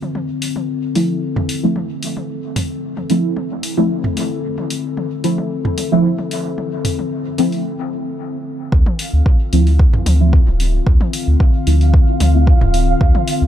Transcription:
Already playing: D3 C4 F4
0.03 high tom
0.15 A4, high tom
0.42 open hi-hat
0.56 high tom
0.95 F3 A3 C4 E4, open hi-hat, high tom
1.36 mid tom, high tom
1.49 open hi-hat
1.63 F3 A3 C4 E4
1.76 high tom
2.03 open hi-hat
2.17 high tom
2.56 mid tom, open hi-hat, high tom
2.97 high tom
3.10 F3 A3 C4 E4, open hi-hat
3.37 high tom
3.63 open hi-hat
3.77 F3 A3 C4 E4, high tom
4.04 mid tom
4.17 open hi-hat, high tom
4.58 high tom
4.70 open hi-hat
4.97 high tom
5.24 F3 A3 C4 E4, open hi-hat
5.38 high tom
5.65 mid tom
5.78 open hi-hat, high tom
5.92 F3 A3 C4 E4
6.19 high tom
6.31 open hi-hat
6.58 high tom
6.85 mid tom, open hi-hat
6.99 high tom
7.38 F3 A3 C4 E4, open hi-hat, high tom
7.52 open hi-hat
8.72 D2 D3 C4 F4 F5, kick
8.86 high tom
8.99 open hi-hat
9.13 D2
9.26 kick
9.53 D2 F3 A3 C4 E4, open hi-hat
9.67 open hi-hat
9.79 kick
9.93 mid tom
10.06 D2, open hi-hat, high tom
10.20 F3 A3 C4 E4
10.33 kick
10.47 D1
10.60 open hi-hat
10.87 D2, kick
11.01 high tom
11.13 open hi-hat
11.27 D2
11.40 kick
11.67 D2 F3 A3 C4 E4, open hi-hat
11.81 open hi-hat
11.94 kick
12.20 D2, open hi-hat, high tom
12.35 F3 A3 C4 E4
12.47 kick
12.61 D1, mid tom
12.74 open hi-hat
13.01 D2, kick
13.15 high tom
13.28 open hi-hat
13.42 D2

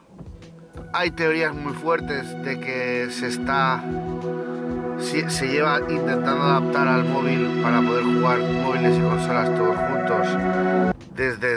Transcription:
0.21 E3
0.58 F#5
0.83 B3
1.21 F#4
5.78 E5
9.62 F#3
10.06 C#4
10.68 A4

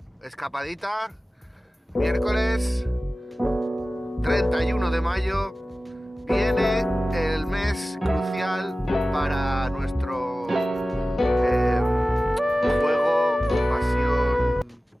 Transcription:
1.95 B1 B3 F#4 A4
2.00 C#5 D5
2.27 B1
2.85 B1
3.02 F#1
3.39 F#1 B3 F#4 A4
3.44 C#5 D5
4.17 A1
4.26 B1 B3 F#4 A4
4.32 C#5 D5
4.59 B1
5.16 B1
5.33 F#1
6.29 A1 B3 F#4 A4 D5
6.56 F#3 C#4 G4
6.61 F#1 A#4 E5
6.89 F#1
7.47 F#1
7.63 C#2
8.01 C#2 F#3 C#4 G4
8.06 A#4 E5
8.79 E1
8.87 F#1 F#3 C#4 G4
8.93 A#4 E5
9.20 F#1
9.78 F#1
9.95 C#2
10.49 F#3 C#4 G4
10.54 A#4 E5
10.93 E1
11.18 B1 B3 F#4 A4
11.22 F#4 D5
11.51 B1
11.80 A4
12.08 B1
12.25 F#1
12.38 D5
12.63 F#1 B3 F#4 A4
12.70 D5
13.40 A1
13.48 B3 F#4 C#5
13.52 B1 A4 B4
13.57 D5
13.81 B1
14.39 B1
14.55 F#1

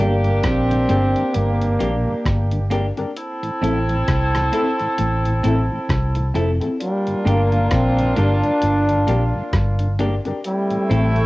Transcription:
Already playing: G2 A#3 D4 G4
0.00 G1 A#3 D4 G4 A#4
0.23 G2 D3, closed hi-hat
0.43 A#1 A#2 C4, kick, cross-stick, closed hi-hat
0.69 G2 D3, muted clean electric guitar stroke, closed hi-hat
0.89 G1 G2 G3 A#3 D4 G4 A#4, closed hi-hat
1.16 G2 D3, closed hi-hat
1.34 G1 G2 A#3, closed hi-hat
1.61 G2 D3, closed hi-hat
1.79 A#1 A#2 G3 A#3 D4 G4 A#4, closed hi-hat
2.08 G2 D3
2.25 G1 G2, kick, cross-stick, closed hi-hat
2.52 G2 D3, closed hi-hat
2.70 G3 A#3 D4 G4 A#4, closed hi-hat
2.98 G2 D3 D4 G4 A#4, closed hi-hat
3.17 C4 E4 A4, closed hi-hat
3.42 A2 E3, closed hi-hat
3.61 A1 A2 A3 C4 E4 A4, closed hi-hat
3.89 A2 E3, closed hi-hat
4.08 C2 C3, kick, cross-stick, closed hi-hat
4.33 A2 E3, muted clean electric guitar stroke, cross-stick, closed hi-hat
4.52 A3 C4 E4 A4, closed hi-hat
4.80 A2 E3, closed hi-hat
4.98 A1 A2, closed hi-hat
5.25 A2 E3, closed hi-hat
5.43 A1 A2 A3 C4 E4 A4, closed hi-hat
5.72 A2 E3
5.89 C2 C3, kick, cross-stick, closed hi-hat
6.15 A2 E3, muted clean electric guitar stroke, closed hi-hat
6.34 F1 F2 A3 C4 E4 A4, closed hi-hat
6.61 A2 E3 C4 E4 A4, closed hi-hat
6.80 G3 A#3 D4 F4, closed hi-hat
7.07 G2 D3, closed hi-hat
7.25 G1 G2 G3 A#3 D4 G4 A#4, closed hi-hat
7.52 G2 D3, closed hi-hat
7.71 A#1 A#2 C4, kick, cross-stick, closed hi-hat
7.97 G2 D3, muted clean electric guitar stroke, closed hi-hat
8.16 G1 G2 G3 A#3 D4 G4 A#4, closed hi-hat
8.43 G2 D3, closed hi-hat
8.62 G1 G2, closed hi-hat
8.89 G2 D3, closed hi-hat
9.07 A#1 A#2 G3 A#3 D4 G4 A#4, closed hi-hat
9.35 G2 D3
9.53 G1 G2, kick, cross-stick, closed hi-hat
9.79 G2 D3, closed hi-hat
9.99 G3 A#3 D4 G4 A#4, closed hi-hat
10.25 G2 D3 D4 G4 A#4, closed hi-hat
10.44 G3 A3 C4 E4, closed hi-hat
10.70 A2 E3, closed hi-hat
10.89 A1 A2 A3 C4 E4 A4, closed hi-hat
11.16 A2 E3, closed hi-hat

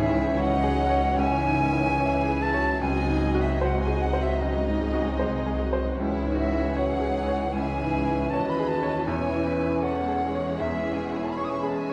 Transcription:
Already playing: C#2 G#2 E3 G#3 C#4 G#4 C#5
0.00 E4 E5
0.10 E4
0.37 F#3 D#4 C#5 D#5 F#5
0.63 G#4
0.82 C#4
0.90 C#5
1.16 C#2 E3 C#4 E5 G#5
1.20 E3
1.44 G#2
1.62 D#3
1.72 E4
1.99 E3 G#4 C#5
2.04 E4
2.28 G#4
2.42 F#3 A5
2.54 C#5
2.81 C#2 F#3 C4 D#4 G#4 D#5 G#5
3.07 G#2
3.35 F#4
3.40 E5
3.61 F#3 C4 D#4 F#4 C5 D#5 F#5
3.79 G#5
3.87 G#4
4.01 F#5
4.13 C5
4.20 E5
4.38 C#2 F#3 G#3 C4 F#4 D#5
4.66 G#2
4.80 G#4
4.93 F#4
5.19 C2 G#4 C5
5.46 G#4
5.59 F#4
5.73 C5
5.98 C#2 C#3 E3 G#3 C#4 E4 C#5
6.25 G#2
6.36 F#4 E5
6.52 E4
6.76 F#3 D#4 G#4 C#5 F#5
7.01 G#4
7.15 E3
7.28 C#5
7.52 C#2 E3 C#4 G#4 E5 G#5
7.80 G#2
8.05 E4
8.30 D#2 F#4 B4 C#5 D#5 A5
8.49 B5
8.59 G#4
8.67 A5
8.83 C#5
9.00 A5
9.05 E1 E2 E3 C#4 E4 C#5 G#5
9.33 E3
9.45 B4
9.59 E4
9.81 G#3 C#4 A4 C#5 F#5
9.85 F#5
10.08 G#4
10.22 G#4
10.35 C#5
10.57 E2 E3 C#4 E5
10.85 E3
10.93 G#5
11.05 F#5
11.12 E4 G#5
11.24 A5
11.30 B5
11.35 G#3 C#5 E5 C#6
11.44 D#6
11.49 C#6
11.59 G#4 B5
11.67 A5
11.75 G#5
11.89 C#5

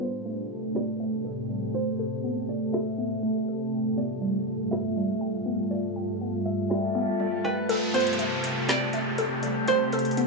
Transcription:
Already playing: A2 C3 A3 G4 A4 D5 E5
0.00 B3 C5
0.26 A3
0.75 C4 D5, snare
1.00 A3
1.25 A4
1.49 G3
1.74 C5
1.99 A4
2.24 B3
2.48 D5, open hi-hat
2.73 A4 E5, snare
2.98 B3
3.23 A3
3.48 A4
3.73 G2 G3 F4 G5
3.97 B3 D5
4.21 G3
4.71 B3 E5, snare
4.97 G3
5.21 G5
5.46 B3
5.71 D5, closed hi-hat
5.96 G5, closed hi-hat
6.04 closed hi-hat
6.12 closed hi-hat
6.21 B3, closed hi-hat
6.45 E5, open hi-hat
6.70 D5 G5, snare
6.95 B3, closed hi-hat
7.20 G3, closed hi-hat
7.44 B4 G5, closed hi-hat
7.69 C3 A3 G4 A4, closed hi-hat, downlifter
7.94 B3 C5, closed hi-hat
8.00 closed hi-hat
8.07 closed hi-hat
8.13 closed hi-hat
8.19 A3, closed hi-hat
8.44 closed hi-hat
8.69 C4 D5, snare, closed hi-hat
8.93 A3, closed hi-hat
9.18 A4, closed hi-hat
9.43 G3, closed hi-hat
9.68 C5, closed hi-hat
9.93 A4, closed hi-hat
9.99 closed hi-hat
10.05 closed hi-hat
10.11 closed hi-hat
10.17 B3, closed hi-hat

